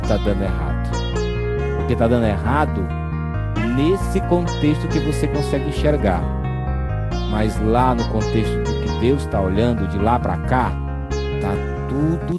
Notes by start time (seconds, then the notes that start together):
0.03 A#1 A#2 F4
0.25 C#4
0.46 A#1 A#3
0.68 A#1 C#4
0.91 A#1 F3 A#4
1.13 A#1 F4 G#4
1.35 A#1 A#3
1.57 C#2 C#4 F4
1.79 D#2 D#3 F4
2.01 D#4
2.24 D#2 A#3
2.45 D#2 D#4
2.67 D#2 A#3
2.89 D#2 F4
3.12 D#2 A#3
3.34 G#1 D#4
3.56 A#1 A#2 F4
3.79 C#4
4.00 A#1 A#3
4.22 A#1 C#4
4.44 A#1 F3 A#4
4.66 A#1 F4
4.89 A#1 A#3 G#4
5.11 A#1 C#4
5.33 C2 C3 F#4
5.56 D#4
5.77 C2 C4
6.00 C2 D#4
6.22 C2 D#3
6.44 C2 F#4
6.67 C2 C4
6.89 G#1 D#4
7.11 A#1 A#2 F4
7.34 C#4
7.55 A#1 A#3
7.78 A#1 C#4
7.98 A#1 F3 A#4
8.20 A#1 F4 G#4
8.44 A#1 A#3
8.65 C#2 C#4 A#4
8.86 D#2 D#3 F4 A#4
9.11 D#4
9.33 D#2 A#3
9.55 D#2 D#4
9.78 D#2 A#3
9.99 D#2 F4
10.22 D#2 A#3
10.44 C2 D#4
10.66 C#2 C#3 F4
10.88 C4
11.10 C#2 F4 G#4
11.32 C#2 G#3
11.55 C#2 C4 F4
11.77 C#2 G#3
11.99 C#2 C4
12.21 C#2 G#3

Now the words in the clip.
está dando errado. Porque está dando errado nesse contexto que você consegue enxergar. Mas lá no contexto do que Deus está olhando, de lá para cá, está tudo